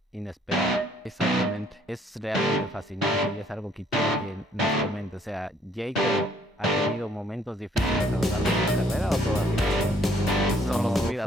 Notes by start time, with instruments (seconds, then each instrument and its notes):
0.51 distorted electric guitar B1 F#2 B2
1.21 distorted electric guitar B1 F#2 B2
2.35 distorted electric guitar G2 D3 G3
3.02 distorted electric guitar G2 D3 G3
3.93 distorted electric guitar D2 A2 D3
4.60 distorted electric guitar D2 A2 D3
5.96 distorted electric guitar G2 D3 G3
6.64 distorted electric guitar G2 D3 G3
7.77 picked electric bass B0, distorted electric guitar B1 F#2 B2, kick, closed hi-hat
8.00 picked electric bass B1, closed hi-hat
8.23 picked electric bass B0, snare, closed hi-hat
8.45 picked electric bass A1, distorted electric guitar B1 F#2 B2, closed hi-hat
8.67 picked electric bass B1, closed hi-hat
8.90 picked electric bass B0, closed hi-hat
9.12 picked electric bass B0, snare, closed hi-hat
9.35 picked electric bass A1, closed hi-hat
9.58 picked electric bass G1, distorted electric guitar G2 D3 G3, kick, closed hi-hat
9.69 snare
9.81 picked electric bass G1, closed hi-hat
10.04 picked electric bass G1, snare, closed hi-hat
10.27 picked electric bass G1, distorted electric guitar G2 D3 G3, closed hi-hat
10.49 picked electric bass B1, closed hi-hat
10.73 picked electric bass G2, closed hi-hat
10.96 picked electric bass E1, snare, closed hi-hat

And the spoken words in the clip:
inesperado. Exactamente. Es realmente fascinante y es algo que quiero que nos comente. O sea, Jacob ha tenido momentos difíciles a lo largo de su carrera o todo ha sido solo No, subida,